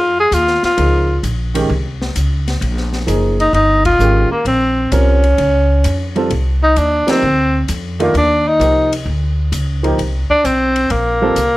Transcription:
Already playing: F2 F4
0.20 G#4
0.31 D#2 F4, hi-hat pedal, ride
0.47 snare
0.63 F4, muted upright bass stroke, snare, ride
0.77 C#2 F3 A#3 D#4 G#4, ride
1.23 A#1, hi-hat pedal, ride
1.54 D#3 G#3 C#4 G4, ride
1.69 C2
2.02 snare
2.16 C#2, hi-hat pedal, ride
2.48 snare, ride
2.61 A#1, ride
2.77 snare
2.93 snare
3.07 F#1 F3 A#3 D#4 G#4, hi-hat pedal, ride
3.40 D#4, ride
3.53 G1 D#4, ride
3.85 F4, kick, ride
3.99 G#1 D#3 G#3 C#4 G4, hi-hat pedal
4.31 A#3, muted upright bass stroke
4.45 A#1 C4, ride
4.91 C2 G3 C4 C#4 F4 A#4, hi-hat pedal, ride
5.23 ride
5.38 C#2, ride
5.84 F2, hi-hat pedal, ride
6.16 G3 C4 F4 A4, ride
6.30 C2, ride
6.63 D#4
6.76 D#2 D4, hi-hat pedal, ride
7.07 F3 A#3 C4 D#4 G4, muted upright bass stroke, snare, ride
7.22 D2
7.68 F2, hi-hat pedal, ride
7.99 D#3 A3 A#3 D4 F4, ride
8.14 D#2 D4, ride
8.47 D#4
8.59 C2 F3 A#3 D#4 G4, hi-hat pedal, ride
8.93 ride
9.06 D2
9.52 C#2, hi-hat pedal, ride
9.83 F3 A#3 D#4 G4, ride
9.98 C2, ride
10.30 D4, muted upright bass stroke, kick
10.44 B1 C4, hi-hat pedal, ride
10.76 ride
10.90 A#1 A#3, ride
11.22 G3 C4 F4 A4
11.36 C2, hi-hat pedal, ride

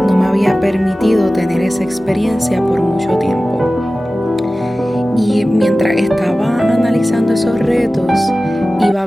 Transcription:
Already playing: F#2 F#3 A3 C4 A4 B4
0.46 E2 F#4
0.99 G3 B3 E4
1.54 G3 B3
2.08 E2
2.24 B3
2.41 B2
2.57 G3 G4
2.77 E4
2.92 G3
3.08 B2 A4
3.28 B3
3.44 B2
3.60 E2 B4
3.77 B3
3.94 B2
4.11 G3
4.26 E4
4.43 G3
4.60 B2
4.79 B3
4.94 B2
5.12 A2
5.29 C4
5.45 E3
5.61 G3 C5
5.78 E4
5.94 G3
6.11 E3 D5
6.28 C4
6.44 E3
6.59 A2 E5
6.77 C4
6.94 E3
7.10 G3
7.26 E4
7.43 G3
7.62 E3
7.77 C4
7.94 E3
8.09 G2 G5
8.28 B3
8.44 E3
8.61 F#3
8.77 E4
8.82 F#5

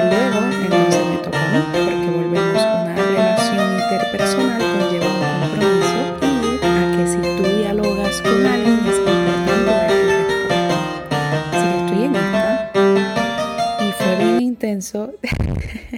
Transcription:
Already playing: A3
0.11 G3 A#4
0.31 A4
0.51 A#4
0.71 F3 D5
0.92 D#3 C5
1.33 D3 A#4
1.53 D#3
1.74 F3 C5
2.35 G3
2.55 A3
2.97 G3
3.17 A3
3.37 A#3 D5
3.58 D#5
3.78 F5
3.99 D5
4.19 G3 D#5
4.39 A#4
4.60 F3 C5
4.80 D5
5.01 D#3 C5
5.21 D3
5.42 D#3
5.61 G3 A#4
5.81 F3 G#4
6.22 D#3 G4
6.43 G#4
6.62 F3 A#4
7.23 C5
7.44 D5
7.83 C5
8.04 D5
8.25 G3 D#5
8.45 G#3
8.65 A#3
8.86 G3
9.07 F3 D5
9.27 F3
9.47 G3 C5
9.67 A3
9.88 G3 A#4
10.08 A4
10.29 A#4
10.50 F3 D5
10.69 D#3 C5
11.11 D3 A#4
11.32 D#3
11.53 F3 C5
12.14 G3
12.33 A3
12.75 G3
12.96 A3
13.16 A#3 D5
13.38 D#5
13.58 F5
13.79 D5
14.00 A3 C5
14.20 F3

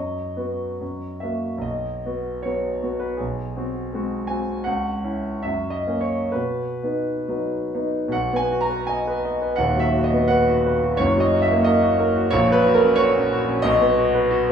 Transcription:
Already playing: F#2 D#5
0.37 B3 F#4
0.81 F#2
1.20 A#3 F#4 E5
1.58 B1 D#5
2.05 B3 F#4
2.42 F#3 B3 F#4 C#5
2.83 B3 F#4
2.99 B4
3.17 B1 G#4
3.56 C4 F#4
3.93 G#3 C4 F#4
4.27 C4 F#4 G#5
4.64 C#2 F#5
5.04 C#4 E4
5.43 F#2 E5
5.70 D#5
5.87 A#3 C#4
6.01 C#5
6.32 B2 B4
6.83 B3 D#4
7.28 F#3 B3 D#4
7.74 B3 D#4
8.08 B2 F#5
8.14 B1
8.33 B3 G#5
8.51 F#4
8.61 A#5
8.70 B4
8.87 D#5 G#5
9.07 B4
9.25 D#5
9.42 B4
9.56 D#1 D#2 F#5
9.76 F#3 E5
9.94 F#4
10.04 D#5
10.12 B3
10.28 B4 F#5
10.48 F#4
10.66 B4
10.83 F#4
10.97 F#1 F#2 C#5
11.16 F#3 D#5
11.34 F#4
11.42 E5
11.51 A#3
11.64 A#4 D#5
11.82 F#4
11.99 A#4
12.16 F#4
12.31 A#1 A#2 C#5
12.50 F#3 B4
12.66 F#4
12.74 A#4
12.83 C#4
12.96 F#4 C#5
13.16 C#4
13.32 F#4
13.48 C#4
13.62 B1 B2 D#5
13.81 B3
13.97 F#4
14.15 B4
14.31 F#4

